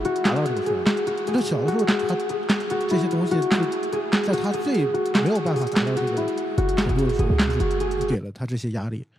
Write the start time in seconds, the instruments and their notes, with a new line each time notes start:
Already playing: harp E4 G#4
0.05 harp F#4, closed hi-hat
0.16 closed hi-hat
0.25 harp G#4, snare, clap, closed hi-hat
0.36 closed hi-hat
0.46 closed hi-hat
0.56 closed hi-hat
0.66 harp G#4, closed hi-hat
0.86 snare, clap, closed hi-hat
0.97 closed hi-hat
1.07 harp F#4, closed hi-hat
1.18 closed hi-hat
1.27 harp G#4, closed hi-hat
1.38 closed hi-hat
1.48 closed hi-hat
1.68 harp F#4, closed hi-hat
1.79 closed hi-hat
1.88 harp G#4, snare, clap, closed hi-hat
1.99 closed hi-hat
2.09 closed hi-hat
2.20 closed hi-hat
2.29 harp G#4, closed hi-hat
2.50 snare, clap, closed hi-hat
2.60 closed hi-hat
2.70 harp F#4, closed hi-hat
2.81 closed hi-hat
2.90 harp E4, closed hi-hat
3.01 closed hi-hat
3.11 closed hi-hat
3.31 harp F#4, closed hi-hat
3.42 closed hi-hat
3.51 harp G#4, snare, clap, closed hi-hat
3.63 closed hi-hat
3.72 closed hi-hat
3.83 closed hi-hat
3.93 harp G#4, closed hi-hat
4.13 snare, clap, closed hi-hat
4.24 closed hi-hat
4.33 harp F#4, closed hi-hat
4.44 closed hi-hat
4.54 harp G#4, closed hi-hat
4.65 closed hi-hat
4.74 closed hi-hat
4.94 harp F#4, closed hi-hat
5.06 closed hi-hat
5.15 harp G#4, snare, clap, closed hi-hat
5.26 closed hi-hat
5.35 closed hi-hat
5.46 closed hi-hat
5.55 harp G#4, closed hi-hat, open hi-hat
5.61 closed hi-hat
5.67 closed hi-hat
5.72 closed hi-hat
5.76 snare, clap, closed hi-hat
5.87 closed hi-hat
5.97 harp F#4, closed hi-hat
6.07 closed hi-hat
6.17 harp E4, closed hi-hat
6.28 closed hi-hat
6.38 closed hi-hat
6.58 808-style bass F#1, harp F#4, closed hi-hat
6.69 closed hi-hat
6.78 harp G#4, snare, clap, closed hi-hat
6.89 808-style bass F#1, closed hi-hat
6.99 closed hi-hat
7.09 closed hi-hat
7.19 808-style bass F#1, harp G#4, closed hi-hat
7.30 808-style bass C#2
7.39 snare, clap, closed hi-hat
7.50 closed hi-hat
7.60 808-style bass F#1, harp F#4, closed hi-hat
7.71 closed hi-hat
7.80 harp G#4, closed hi-hat
7.91 closed hi-hat
8.01 closed hi-hat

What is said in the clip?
达到这个事儿的。因为他小的时候，他这些东西就在他最没有办法达到这个程度的时候，就是给了他这些压力。